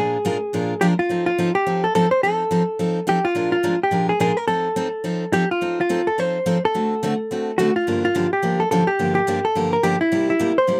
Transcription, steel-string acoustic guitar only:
0.00 0.16 A#2 medium
0.00 0.16 F3 medium
0.00 0.17 G#3 medium
0.00 0.17 D4 soft
0.00 0.17 F4 medium
0.00 0.17 A#4 medium
0.25 0.36 A#2 medium
0.25 0.36 F3 medium
0.25 0.36 G#3 medium
0.25 0.36 D4 medium
0.25 0.36 F4 medium
0.25 0.36 A#4 medium
0.53 0.73 A#2 medium
0.53 0.73 F3 medium
0.53 0.73 G#3 medium
0.53 0.73 D4 medium
0.53 0.73 F4 medium
0.53 0.73 A#4 medium
0.81 0.92 A#2 medium
0.81 0.92 F3 medium
0.81 0.93 G#3 medium
0.81 0.93 D4 medium
0.81 0.93 F4 medium
0.81 0.93 A#4 medium
1.09 1.29 F3 medium
1.09 1.29 C4 medium
1.09 1.30 D#4 medium
1.09 1.30 A4 medium
1.38 1.49 F3 medium
1.38 1.49 C4 medium
1.38 1.49 D#4 medium
1.38 1.50 A4 medium
1.67 1.86 F3 medium
1.67 1.86 C4 medium
1.67 1.86 D#4 medium
1.67 1.86 A4 medium
1.95 2.06 F3 medium
1.95 2.06 C4 medium
1.95 2.06 D#4 medium
1.95 2.06 A4 medium
2.23 2.42 F3 soft
2.23 2.43 C4 medium
2.23 2.43 D#4 medium
2.23 2.43 A4 medium
2.51 2.62 F3 medium
2.51 2.62 C4 medium
2.51 2.62 D#4 medium
2.51 2.62 A4 medium
2.79 2.98 F3 medium
2.79 2.98 C4 medium
2.79 2.99 D#4 medium
2.79 2.99 A4 medium
3.07 3.18 F3 medium
3.07 3.18 C4 medium
3.07 3.18 D#4 medium
3.07 3.18 A4 medium
3.35 3.54 A#2 medium
3.35 3.54 F3 soft
3.35 3.54 G#3 medium
3.35 3.55 D4 medium
3.35 3.55 F4 medium
3.35 3.55 A#4 medium
3.63 3.74 A#2 medium
3.63 3.74 F3 medium
3.63 3.75 G#3 medium
3.63 3.74 D4 medium
3.63 3.75 F4 medium
3.63 3.75 A#4 medium
3.91 4.11 A#2 medium
3.91 4.11 F3 medium
3.91 4.11 G#3 medium
3.91 4.11 D4 medium
3.91 4.11 F4 medium
3.91 4.11 A#4 medium
4.20 4.31 A#2 medium
4.20 4.31 F3 medium
4.20 4.31 G#3 medium
4.20 4.31 D4 medium
4.20 4.31 F4 medium
4.20 4.31 A#4 medium
4.48 4.67 F3 soft
4.48 4.67 C4 medium
4.48 4.68 D#4 medium
4.48 4.68 A4 medium
4.76 4.87 F3 medium
4.76 4.87 C4 medium
4.76 4.87 D#4 medium
4.76 4.87 A4 medium
5.04 5.23 F3 medium
5.04 5.24 C4 medium
5.04 5.24 D#4 medium
5.04 5.24 A4 medium
5.33 5.44 F3 medium
5.33 5.44 C4 medium
5.33 5.44 D#4 medium
5.33 5.44 A4 medium
5.61 5.80 F3 soft
5.61 5.81 C4 medium
5.61 5.81 D#4 soft
5.61 5.81 A4 medium
5.89 6.00 F3 medium
5.89 6.00 C4 medium
5.89 6.00 D#4 medium
5.89 6.01 A4 medium
6.18 6.37 F3 medium
6.18 6.37 C4 medium
6.18 6.37 D#4 medium
6.18 6.38 A4 medium
6.46 6.57 F3 medium
6.46 6.57 C4 medium
6.46 6.57 D#4 medium
6.46 6.57 A4 medium
6.74 6.93 D3 medium
6.74 6.94 A3 medium
6.74 6.94 C4 medium
6.74 6.94 F#4 soft
6.74 6.94 A4 medium
7.03 7.13 D3 medium
7.03 7.14 A3 medium
7.03 7.13 C4 medium
7.03 7.14 F#4 medium
7.03 7.14 A4 medium
7.31 7.50 D3 medium
7.31 7.50 A3 medium
7.31 7.50 C4 medium
7.31 7.50 F#4 medium
7.31 7.51 A4 medium
7.59 7.69 D3 medium
7.59 7.70 A3 medium
7.59 7.70 C4 medium
7.59 7.70 F#4 medium
7.59 7.70 A4 medium
7.87 8.06 G2 medium
7.87 8.06 D3 medium
7.87 8.07 F3 soft
7.87 8.07 A#3 medium
7.87 8.07 D4 medium
7.87 8.07 G4 medium
8.15 8.26 G2 medium
8.15 8.26 D3 medium
8.15 8.26 F3 medium
8.15 8.26 A#3 medium
8.15 8.26 D4 medium
8.15 8.26 G4 medium
8.42 8.62 G2 medium
8.42 8.62 D3 medium
8.42 8.62 F3 medium
8.42 8.63 A#3 medium
8.42 8.63 D4 medium
8.42 8.63 G4 medium
8.71 8.82 G2 medium
8.71 8.82 D3 medium
8.71 8.83 F3 medium
8.71 8.83 A#3 medium
8.71 8.83 D4 medium
8.71 8.83 G4 medium
8.99 9.19 G2 soft
8.99 9.19 D3 medium
8.99 9.19 F3 medium
8.99 9.19 A#3 medium
8.99 9.19 D4 medium
8.99 9.19 G4 medium
9.27 9.38 G2 medium
9.27 9.38 D3 medium
9.27 9.39 F3 medium
9.27 9.39 A#3 medium
9.27 9.39 D4 medium
9.27 9.39 G4 medium
9.55 9.75 G2 medium
9.55 9.75 D3 medium
9.55 9.75 F3 soft
9.55 9.76 A#3 medium
9.55 9.76 D4 medium
9.55 9.76 G4 medium
9.83 9.95 G2 medium
9.83 9.95 D3 medium
9.83 9.95 F3 medium
9.83 9.95 A#3 medium
9.83 9.95 D4 medium
9.83 9.95 G4 medium
10.12 10.31 C3 medium
10.12 10.32 G3 medium
10.12 10.32 A#3 medium
10.12 10.32 E4 medium
10.12 10.32 G4 medium
10.39 10.51 C3 medium
10.39 10.51 G3 medium
10.39 10.52 A#3 medium
10.39 10.52 E4 medium
10.39 10.52 G4 medium
10.67 10.79 C3 soft
10.67 10.79 G3 medium
10.67 10.79 A#3 medium
10.67 10.79 E4 medium
10.67 10.79 G4 medium

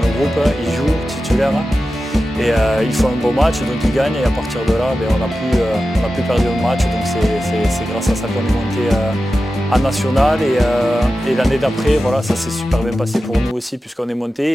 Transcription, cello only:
0.03 0.18 E2 medium
0.25 0.39 E2 medium
0.46 0.60 E2 medium
0.67 0.82 E2 medium
0.88 1.17 E2 medium
1.30 1.45 G#2 medium
1.52 1.66 C#2 medium
1.72 2.01 D2 medium
2.15 2.29 D2 medium
2.36 2.51 D2 medium
2.57 2.72 D2 medium
2.78 2.93 D2 medium
2.99 3.14 D2 medium
3.21 3.36 D2 medium
3.42 3.56 D2 medium
3.63 3.78 D2 medium
3.84 3.99 D2 medium
4.06 4.21 D2 medium
4.26 4.55 D2 medium
4.68 4.83 F#2 medium
4.90 5.05 D2 medium
5.10 5.40 F2 medium
5.53 5.68 F2 medium
5.75 5.90 F2 medium
5.95 6.10 F2 medium
6.17 6.32 F2 medium
6.38 6.52 F2 medium
6.60 6.75 F2 medium
6.80 6.94 F2 medium
7.02 7.16 F2 medium
7.23 7.37 F2 medium
7.44 7.59 F2 medium
7.65 7.94 F2 loud
8.07 8.22 A2 medium
8.28 8.43 G2 medium
8.49 8.78 G2 medium
8.91 9.06 G2 medium
9.13 9.27 G2 medium
9.34 9.48 G2 medium
9.56 9.70 G2 medium
9.76 9.91 G2 medium
9.97 10.12 G2 medium
10.18 10.33 A2 medium
10.39 10.54 A2 medium
10.60 10.75 A2 medium
10.82 10.96 A2 medium
11.02 11.32 A2 medium
11.45 11.59 C#3 medium
11.66 11.81 A2 medium
11.87 11.97 A2 medium
11.98 12.08 G2 medium
12.09 12.28 A2 medium
12.29 12.79 E2 loud
12.82 12.92 A2 medium
12.93 13.13 A2 medium
13.25 13.34 A2 medium
13.35 13.51 C2 medium

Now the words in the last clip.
le groupe, il joue titulaire. Et euh, il faut un bon match, donc il gagne. Et à partir de là, ben, on n'a plus, euh, plus perdu un match. Donc c'est grâce à ça qu'on est monté euh, en national. Et, l'année d'après, voilà, ça s'est super bien passé pour nous aussi, puisqu'on est monté.